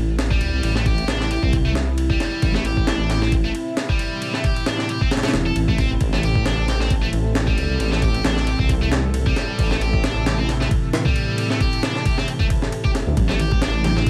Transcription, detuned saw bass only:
Already playing: A1
0.41 D2
0.53 C2
0.63 A1
1.08 A1
1.43 C2
2.42 A1
5.34 E1
5.56 A1
6.01 A1
7.13 A1
7.58 D2
7.70 C2
7.80 A1
8.25 A1
8.59 C2
9.59 A1
13.07 D2
13.17 A1

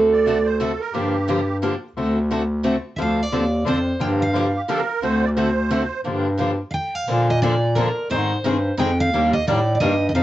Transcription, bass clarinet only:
Already playing: D2
0.93 G2
1.95 D2
2.97 D2
3.32 D#2
3.66 F2
4.00 G2
5.02 D2
6.05 G2
7.07 A#2
8.10 G#2
8.43 G2
8.77 F2
9.12 D#2
9.46 A2
9.80 G2
10.13 F2

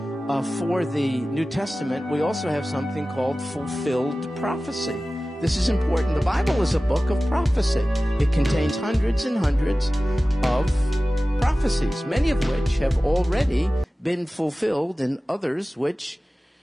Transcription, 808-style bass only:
5.47 B1
6.22 B1
6.71 B1
7.46 A1
8.20 A1
8.57 E2
8.94 A1
9.44 G1
10.18 G1
10.43 A1
10.55 G1
10.68 G1
11.42 E1
12.17 E1
12.66 E1
12.91 E1
13.16 B1
13.28 E1
13.41 B1

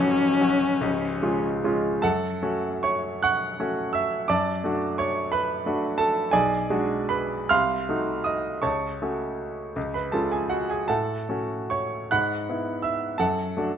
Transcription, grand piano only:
Already playing: C#1 C#2 A4 A5
0.00 F#3 C#4 F#4
0.41 F#3 C#4 F#4
0.81 C#1 C#2
1.22 G#3 C#4 F4
1.64 G#3 C#4 F4
2.02 F#2 A4 F#5 A5
2.43 A3 C#4 F#4
2.83 C#5 C#6
3.23 F#5 C#6 F#6
3.60 A3 C#4 F#4
3.93 E5 E6
4.28 F#2 D5 A5 D6
4.64 A3 D4 F#4
4.98 C#5 C#6
5.32 B4 B5
5.66 A3 D4 F#4
5.98 A4 A5
6.31 B1 G#4 D5 G#5
6.70 G#3 D4 F#4
7.09 B4 B5
7.49 C2 F5 C6 F6
7.89 A3 D#4 F#4
8.24 D#5 D#6
8.62 C#2 C#5 A5 C#6
9.02 A3 C#4 F#4
9.76 C#2
9.94 B4 B5
10.12 G#3 C#4 F4 A4 A5
10.32 G#4 G#5
10.50 F#4 F#5
10.70 G#4 G#5
10.88 A2 A4 F#5 A5
11.29 A3 C#4 F#4
11.70 C#5 C#6
12.11 G#2 F#5 B5 F#6
12.49 B3 E4
12.82 E5 E6
13.18 F#2 A4 F#5 A5
13.57 A3 D4 F#4

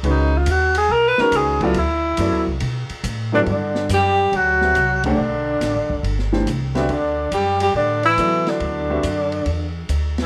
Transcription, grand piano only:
0.04 D#3 G#3 C#4 F#4 B4
1.18 D#3 G#3 C#4 F#4 B4
1.62 F#3 B3 E4 A4 D5
2.19 F#3 B3 E4 A4 D5
3.32 G2 F#3 B3 E4 A4 B4
4.61 G3 C4 F#4 B4 E5
5.05 A3 D4 G4 C5 F#5
6.32 E3 A3 D4 G4 C5
6.75 G3 C4 F#4 B4 E5
8.18 F#3 B3 E4 A4 D5
8.89 G3 C4 F#4 B4 E5

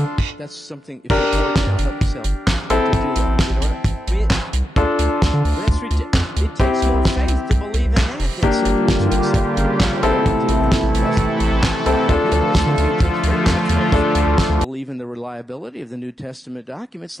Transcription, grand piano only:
Already playing: D4 F4 A4
1.10 D4 G4 A#4
2.70 C4 E4 A4
4.76 D4 F4 A4
6.60 C4 E4 G4
8.43 A#3 D4 G4
10.03 C4 E4 A4
11.86 C4 E4 A4
12.09 D4 F4 A4
13.92 D4 F4 A4

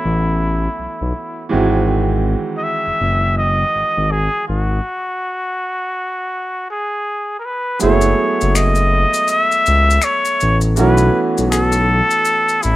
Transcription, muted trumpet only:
Already playing: E4
2.57 D#5
2.63 E5
3.37 D#5
4.11 G#4
4.48 F#4
6.70 G#4
7.39 A#4
7.45 B4
7.82 C#5
8.56 D#5
9.30 E5
10.04 C#5
10.78 B4
11.52 A4
12.63 E4

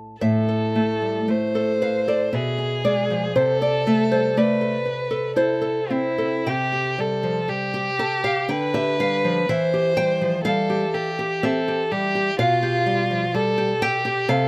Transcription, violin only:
0.23 A4
1.30 C5
2.34 G#4
3.38 A4
4.38 B4
5.37 A4
5.91 E4
6.48 G4
7.00 A4
7.49 G4
8.49 B4
9.49 C5
10.44 A4
10.95 G4
11.45 A4
11.92 G4
12.40 F4
13.34 A4
13.83 G4
14.29 A4

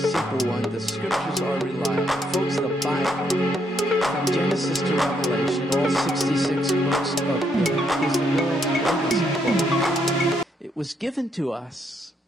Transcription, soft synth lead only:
Already playing: C#4
0.16 A3
1.12 C#4
3.54 F#4
4.03 C#4
5.00 C#4
7.42 F4
7.90 C#4
8.87 F4

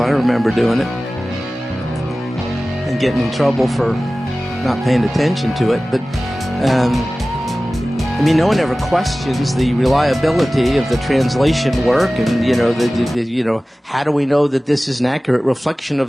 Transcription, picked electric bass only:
Already playing: D#2
0.50 B1
0.78 B1
1.17 F#2
1.70 F#2
1.83 D#2
2.38 F#1
2.65 F#1
3.06 C#2
3.58 C#2
3.73 A#1
4.26 F#1
4.52 F#1
4.94 C#2
5.48 C#2
5.61 A#1
6.14 F#1
6.42 F#1
6.81 C#2
7.34 C#2
7.47 A#1
8.00 F#1
8.28 F#1
8.66 C#2
9.21 C#2
9.34 A#1
9.86 F#1
10.14 F#1
10.54 C#2
11.08 C#2
11.20 A#1
11.73 B1
12.00 B1
12.40 F#2
12.93 F#2
13.07 D#2

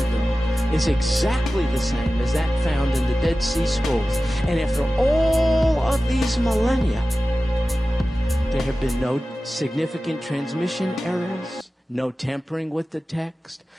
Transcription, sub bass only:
Already playing: A#1
0.87 A#1
1.76 G#1
2.06 A#1
3.25 F1
3.55 G#1
5.33 A#1
7.70 A#1
8.30 C#2
8.46 F1

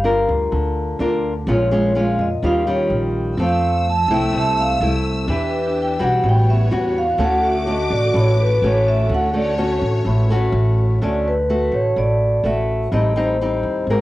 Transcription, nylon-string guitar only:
Already playing: G3
0.04 D4 F4 A#4
0.52 D3
1.00 D4 F4 A#4
1.48 A#2 G#3 C#4 F4
1.71 G#3 C#4 F4
1.95 G#3 C#4 F4
2.43 D#3 G3 C#4 F4
2.67 G3 C#4 F4
3.39 F3 A3 C4
4.10 A3 C4 E4
4.34 C3
4.82 A3 C4 E4
5.28 E3 D4 G4 B4
5.99 G3 C#4 F#4
6.25 A2
6.71 G3 C#4 F#4
7.19 D3 A3 C#4 F#4
7.67 A3 C#4 F#4
8.15 A2
8.64 A3 C#4 F#4
9.11 D3
9.34 A3 C#4 F#4
9.58 A3 C#4 F#4
10.06 A2
10.30 A3 C#4 F#4
11.02 D3 A3 C#4 F#4
11.50 A3 F#4
11.97 A2
12.44 A3 C#4 F#4
12.92 A2 G3 C4 D#4
13.16 G3 C4 D#4
13.41 G3 C4 D#4
13.89 G#3 C4 F#4 A#4

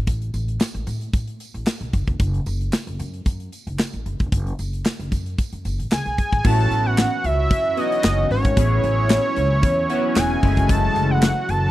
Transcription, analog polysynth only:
6.44 B3 C#4 E4 F#4
7.77 B3 C#4 E4 F#4
8.56 B3 C#4 E4 G#4
9.89 B3 C#4 E4 F#4
10.42 G#3 A3 C#4 E4

